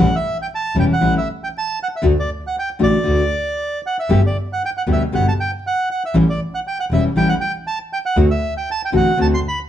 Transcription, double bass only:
0.00 A1
0.75 E1
1.02 A1
2.04 D2
2.81 A1
3.07 D2
4.10 G1
4.87 D2
5.14 G1
6.15 A1
6.90 E1
7.15 A1
8.17 D2
8.94 A1
9.20 D2

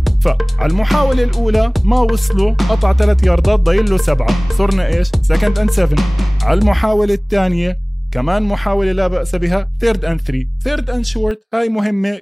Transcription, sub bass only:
0.07 F1
1.12 F1
1.76 F1
2.09 G1
2.81 C2
3.45 F1
4.50 F1
5.14 F1
5.47 G1
6.61 C2
6.74 C2
6.83 F1

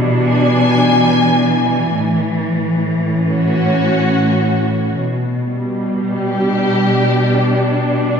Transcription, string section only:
Already playing: B2 E3 D4 E4
0.29 G#5
1.95 A2
3.18 C#4
3.33 F#4
4.99 B2
5.48 G3
6.17 G4
6.36 D4

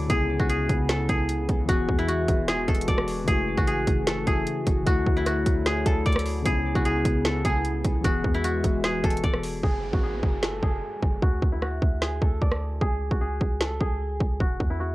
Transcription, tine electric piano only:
Already playing: D3 A3 E4 F#4
0.06 C#3 B3
0.11 E4 G#4
1.65 E3 B3
1.70 F#4 G#4
3.24 C#3 A3
3.29 E4 F#4
4.25 C#3 A3 E4 F#4
4.83 D3 A3
4.88 E4 F#4
6.42 C#3 B3
6.47 E4 G#4
8.01 E3 B3
8.06 F#4 G#4

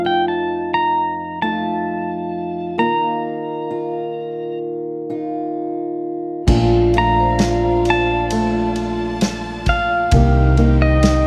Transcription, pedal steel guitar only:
0.06 G5
0.28 A5
0.74 A#5
1.42 A5
2.79 A#5
6.98 A#5
7.90 A5
9.69 F5
10.82 D#5

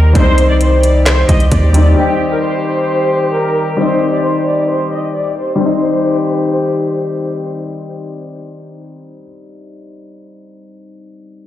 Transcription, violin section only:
Already playing: A#4
0.15 C5
0.49 D5
0.61 C5
0.83 D5
1.06 C5
1.29 D#5
1.52 D5
1.97 G4
2.31 A#4
2.43 C5
2.65 C5
3.33 A#4
3.79 C5
4.13 D5
4.24 C5
4.47 D5
4.70 C5
4.92 D#5
5.15 D5
5.38 C5
5.61 C5

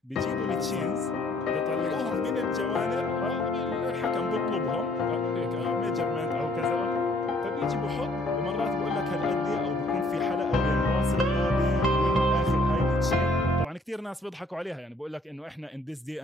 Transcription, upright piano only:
0.16 C2 G2 C4 D#4 G4 D#5
0.48 C4 D#4 G4 F5
0.81 C4 D#4 G4 D#5
1.14 C4 D#4 G4 D#5
1.46 C4 D#4 G4 D#5
1.79 C4 D#4 G4 C5
2.12 C4 D#4 G4 A#4
2.43 C4 D#4 G4 C5
2.75 F2 C3 C4 F4 A4 F5
3.07 C4 F4 A4 C5
3.40 C4 F4 A4 F5
3.72 C4 F4 A4 D#5
4.03 C4 F4 A4 F5
4.36 C4 F4 A4 D#5
4.68 C4 F4 A4 F5
4.99 A#2 F3 C4 F4 A#4 F5
5.65 C4 F4 A#4 F5
5.98 C4 F4 A#4 F5
6.30 C4 F4 A#4 F5
6.63 C4 F4 A#4 F5
6.95 C4 F4 A#4 F5
7.28 C4 F4 A#4 G5
7.62 D2 D3 D4 F4 G#4 F5
8.26 D4 F4 G#4 D5
8.59 D4 F4 G#4 F5
8.90 D4 F4 G#4 G5
9.23 D4 F4 G#4 F5
9.56 D4 F4 G#4 F5
9.88 D4 F4 G#4 F5 G#5
10.20 D4 F4 G#4 F5
10.53 G2 G3 C4 D#4 C5
10.85 G3 C4 D#4 D#5
11.17 G3 C4 D#4 F4
11.51 G3 C4 D#4 D#5
11.82 G3 C4 D#4 G4
12.14 G3 C4 D#4 C5
12.46 G3 C4 D#4 F4
12.80 G3 C4 D#4 C5
13.11 C3 A3 C4 F4 C5
13.44 A3 C4 F4 C5

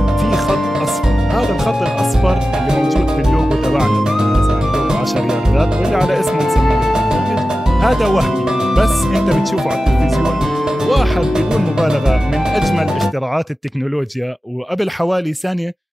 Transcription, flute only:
Already playing: C6
1.04 A#5
1.59 G#5
2.14 G5
3.25 A5
3.51 A#5
3.80 C6
4.06 D#6
4.62 D6
4.91 C6
5.18 A#5
6.01 A5
7.66 B5
7.92 C6
8.47 D6
9.02 C6
9.31 A5
9.58 G5
10.13 C6
12.07 F#5
12.33 G5
12.88 A5

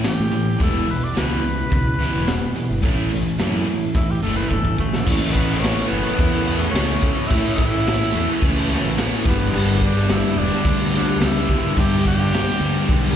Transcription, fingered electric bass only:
0.20 A2
0.60 E1
1.17 C#2
1.72 C#2
2.16 E1
2.70 G1
2.83 A1
3.39 F#2
3.95 A2
4.24 F#1
4.50 G1
4.79 A1
5.07 A1
5.91 F#1
6.19 E2
6.73 C#2
7.31 A2
8.14 E2
8.42 C#2
8.84 A1
9.26 G1
9.53 G1
10.36 E1
10.65 D2
11.21 C#2
11.77 G2
12.60 D2
12.89 B1

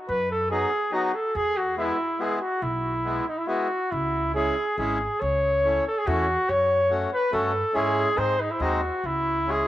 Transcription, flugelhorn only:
0.08 B4
0.31 A4
0.51 G#4
0.93 F#4
1.15 A4
1.35 G#4
1.57 F#4
1.77 E4
2.21 G#4
2.37 F#4 G#4
2.62 E4
3.28 D#4
3.38 E4
3.47 F#4
3.91 E4
4.35 G#4
4.79 G#4
5.21 C#5
5.87 A4
5.98 G#4
6.07 F#4
6.50 C#5
7.13 B4
7.33 A4
7.75 G#4
8.18 C5
8.40 D#4
8.51 E4
8.62 F#4
9.06 E4
9.51 G#4

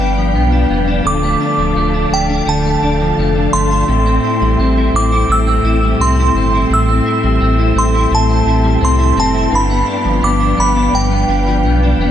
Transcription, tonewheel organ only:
Already playing: D4 B4 F5 G5
1.05 A4 A5
3.88 C4 E5 G5
9.51 D4 B4 F5

